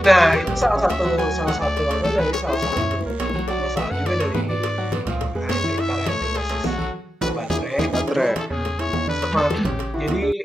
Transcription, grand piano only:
\new Staff \with { instrumentName = "Grand piano" } { \time 4/4 \key e \mixolydian \tempo 4 = 209 <b b' d''>8 <g g' g''>8 <b b' d''>8 <g g' g''>4 <cis' cis'' e''>4 <fis fis' fis''>8 | <fis fis' fis''>4 <a a' cis''>8 <a a' cis''>4 <a a' cis''>4 <gis gis' b'>8~ | <gis gis' b'>8 <e e' e''>8 <gis gis' b'>8 <e e' e''>4 <ais ais' cis''>4 <fis fis' fis''>8 | <fis fis' fis''>4 <a a' b'>8 <a a' b'>4 <a a' b'>4 <b b' d''>8~ |
<b b' d''>8 <fis fis' fis''>8 <b b' d''>8 <f f' f''>4 <gis gis' b'>4 <e e' e''>8 | <e e' e''>4 <a a' cis''>8 <a a' cis''>4 <a a' cis''>4 <fis fis' a'>8 | r4 <fis' a' b'>8 r8 <d' e' gis'>8 r8 <d' e' gis'>8 <d' e' gis'>8 | <cis cis' cis''>8 <e e' gis'>4 <cis cis' cis''>4 <e e' gis'>4 <d d' d''>8~ |
<d d' d''>8 <d d' d''>8 <g g' b'>8 <cis cis' cis''>4 <e e' g'>4 <d d' d''>8 | }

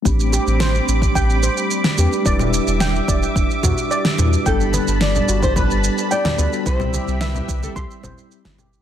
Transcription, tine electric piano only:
\new Staff \with { instrumentName = "Tine electric piano" } { \time 4/4 \key a \minor \tempo 4 = 109 <a c' d' g' b''>2.~ <a c' d' g' b''>8 <a c' d' g' b'>8 | <g d' e' b'>2.~ <g d' e' b'>8 <g d' e' fis' b'>8 | <g b d' a'>2.~ <g b d' a'>8 <g b d' fis' a'>8 | <g c' e' g'>2~ <g c' e' g'>8 <g c' e'>4. | }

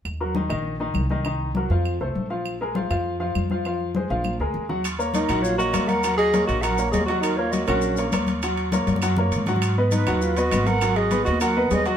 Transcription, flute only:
\new Staff \with { instrumentName = "Flute" } { \time 4/4 \key ees \minor \tempo 4 = 201 r1 | r1 | r1 | r1 |
r4 bes'4 des''8 ees''4 ges''8~ | ges''8 ees''4 ees''8 ges''4 ees''8 ees''8 | bes'8 des''8 ees''8 bes'4. r4 | r1 |
r4 ces''4 ces''8 ees''4 ges''8~ | ges''8 ees''4 ees''8 ges''4 ees''8 ees''8 | }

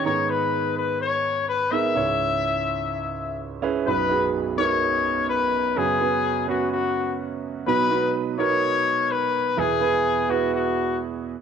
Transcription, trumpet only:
\new Staff \with { instrumentName = "Trumpet" } { \time 4/4 \key b \major \tempo 4 = 126 cis''8 b'4 b'8 cis''4 b'8 e''8~ | e''2. r4 | b'4 r8 cis''4. b'4 | gis'4. fis'8 fis'4 r4 |
b'4 r8 cis''4. b'4 | gis'4. fis'8 fis'4 r4 | }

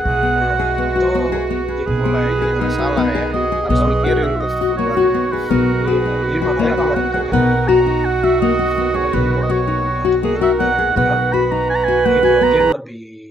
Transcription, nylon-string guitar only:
\new Staff \with { instrumentName = "Nylon-string guitar" } { \time 5/4 \key b \major \tempo 4 = 165 r8 b4 gis'8 b8 fis'8 b8 gis'8 b8 gis'8 | r8 b4 gis'8 b8 fis'8 b8 gis'8 b8 gis'8 | b4 fis'8 dis'4 fis'8 ais8 fis'8 b8 gis'8 | b4 fis'8 dis'4 fis'8 ais8 fis'8 b8 gis'8 |
b4 fis'8 dis'4 fis'8 ais8 fis'8 b8 gis'8 | b4 fis'8 dis'4 fis'8 ais8 fis'8 b8 gis'8 | b4 fis'8 dis'4 fis'8 ais8 fis'8 b8 gis'8 | }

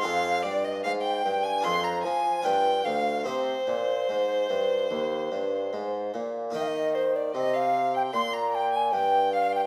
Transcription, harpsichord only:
<<
  \new Staff \with { instrumentName = "Harpsichord" } { \time 4/4 \key c \minor \tempo 4 = 75 <c' f' aes'>2 <d' f' aes'>4 <d' f' b'>4 | <c' ees' g'>1 | \key ees \major <bes ees' g'>1 | }
  \new Staff \with { instrumentName = "Harpsichord" } { \clef bass \time 4/4 \key c \minor f,8 g,8 aes,8 g,8 f,8 f8 g,8 d,8 | c8 bes,8 aes,8 g,8 ees,8 g,8 aes,8 bes,8 | \key ees \major ees4 c4 bes,4 g,4 | }
>>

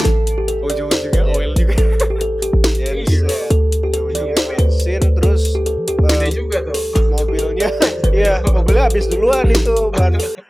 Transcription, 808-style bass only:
\new Staff \with { instrumentName = "808-style bass" } { \clef bass \time 4/4 \key a \minor \tempo 4 = 139 a,,2 e,8 g,,8. c,16 a,,8 | a,,4.~ a,,16 a,,8. g,,8 e,8 r8 | d,2~ d,8 d,4 d,8 | d,4~ d,16 f16 d,16 d,2~ d,16 |
a,,2 e,8 g,,8. c,16 a,,8 | a,,4.~ a,,16 a,,8. g,,8 e,8 r8 | }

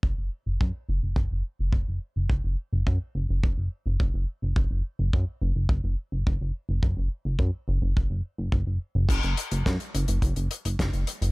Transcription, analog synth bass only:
\new Staff \with { instrumentName = "Analog synth bass" } { \clef bass \time 4/4 \key ges \lydian \tempo 4 = 106 ges,,16 ges,,16 r16 ges,,16 ges,16 r16 ges,,16 ges,,16 ges,,16 ges,,16 r16 ges,,16 ges,,16 ges,,16 r16 ges,,16 | ges,,16 ges,,16 r16 ges,,16 ges,16 r16 ges,,16 ges,,16 ges,,16 ges,,16 r16 ges,,16 ges,,16 ges,,16 r16 ges,,16 | ges,,16 ges,,16 r16 ges,,16 ges,16 r16 ges,,16 ges,,16 ges,,16 ges,,16 r16 ges,,16 ges,,16 ges,,16 r16 ges,,16 | ges,,16 ges,,16 r16 ges,,16 ges,16 r16 ges,,16 ges,,16 ges,,16 ges,,16 r16 ges,,16 ges,,16 ges,,16 r16 ges,,16 |
ges,,16 ges,,16 r16 ges,,16 ges,16 r16 ges,,16 ges,,16 ges,,16 ges,,16 r16 ges,,16 ges,,16 ges,,16 r16 ges,,16 | }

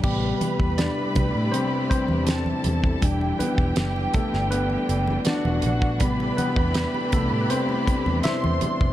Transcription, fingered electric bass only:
\new Staff \with { instrumentName = "Fingered electric bass" } { \clef bass \time 4/4 \key a \dorian \tempo 4 = 80 a,,8 r16 e,8 r16 c,16 a,16 r8. e,8. e,8 | e,,8 r16 e,,16 fis,,8 r16 g,,8. fis,,8 r16 e,,16 bes,,8 | a,,8 r16 e,8 r16 c,16 a,16 r8. e,16 r16 e,16 r16 f,,16 | }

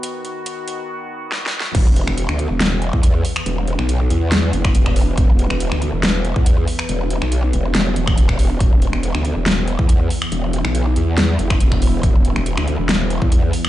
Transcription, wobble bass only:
\new Staff \with { instrumentName = "Wobble bass" } { \clef bass \time 4/4 \key b \phrygian \tempo 4 = 140 r1 | e,,8. e,,8 d,8 e,,4 e,8. r8 | e,,8. b,,8. e,4 fis,,8 e,,4 | e,,8. e,,8 d,8 e,,4 e,8. r8 |
e,,8. b,,8. e,,8 e,,8 e,,4. | e,,8. e,,8 d,8 e,,4 e,8. r8 | e,,8. b,,8. e,4 fis,,8 e,,4 | e,,8. e,,8 d,8 e,,4 e,8. r8 | }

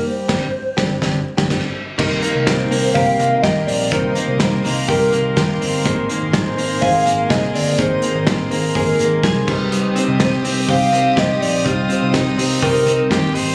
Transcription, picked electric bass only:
\new Staff \with { instrumentName = "Picked electric bass" } { \clef bass \time 4/4 \key c \minor \tempo 4 = 124 r8 g,,8 r8 g,,8 g,,8 r16 g,,16 g,,8 r8 | c,8 r16 c,16 c,8 c,8 c,8 c,8 ees,8 bes,,8 | c,8 r16 c,16 c,8 c,8 c,8 c,8 ees,8 g,,8 | aes,,8 r16 aes,,16 aes,,8 aes,,8 aes,,8 aes,,8 c,8 g,,8 |
aes,,8 r16 aes,,16 aes,,8 aes,,8 aes,,8 aes,,8 c,8 c,8~ | c,8 r16 c,16 c,8 c,8 c,8 c,8 c,8 bes,,8 | c,8 r16 c,16 c,8 c,8 c,8 c,8 ees,8 aes,,8 | }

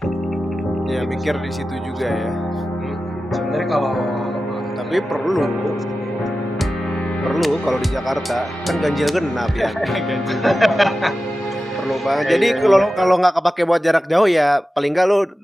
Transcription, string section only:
\new Staff \with { instrumentName = "String section" } { \time 4/4 \key f \minor \tempo 4 = 73 <f aes ees' g'>1 | <des aes bes c''>1 | <f aes ees' g'>1 | <des bes aes' c''>1 | }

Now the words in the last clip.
Ya Gitu mikir di situ juga ya. Mm-mm. sebenarnya kalau uh, Tapi uh, perlu. itu Perlu kalau di Jakarta kan ganjil genap ya. Ganjil. Perlu banget. Iya, Jadi iya, kalau kalau nggak kepake buat jarak jauh ya paling nggak lu